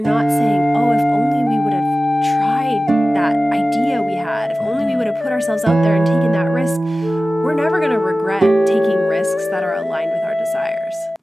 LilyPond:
<<
  \new Staff \with { instrumentName = "Flute" } { \time 12/8 \key d \minor \tempo 4. = 43 f''4. g''4. f''4. e''4 d''8 | cis''4 r8 a'4. cis''4 d''8 e''4. | }
  \new Staff \with { instrumentName = "Nylon-string guitar" } { \time 12/8 \key d \minor d2. <a d'>2. | e2. <a g'>2. | }
>>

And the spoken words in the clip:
not saying, oh, if only we would have tried that idea we had, if only we mm-hmm. would have put ourselves out there and taken that risk. We're never going to regret taking risks that are aligned with our desires,